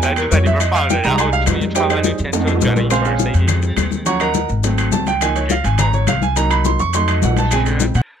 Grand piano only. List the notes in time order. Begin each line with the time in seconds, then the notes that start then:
Already playing: G3 A#3 E4
0.03 G5
0.18 A#4
0.33 C#5
0.47 E5
0.61 D#5
0.75 F5
0.90 G5
1.04 G3 G#3 D#4 A#5
1.19 G#5
1.33 F5
1.75 G3 G#3 D#4 G4 C5 D#5 G5
1.90 D#4 G#4 C5 D#5
2.33 A3 C#4 D#4
2.90 C#3 G#3 C4 C5 F5 G#5 C6
3.06 G#4 C#5 F5 G#5
4.05 F3 F#3 C#4 C#5 F#5 A#5 C#6
4.21 A#4 D#5 F#5 A#5
4.63 F#3 A3 C4
4.92 A5
5.08 G5
5.21 F3 A#3 D#4 G#5
5.36 C#5
5.51 F5
5.65 G#5
5.79 A#5
5.94 C#5
6.08 F5
6.22 G#5
6.36 F#3 A#3 D#4 A#5
6.50 B5
6.66 C6
6.80 C#6
6.95 F#3 A3 D#4 C6
7.08 D#5
7.23 F#5
7.38 A5
7.52 C#3 G#3 C4 G#5
7.96 F#5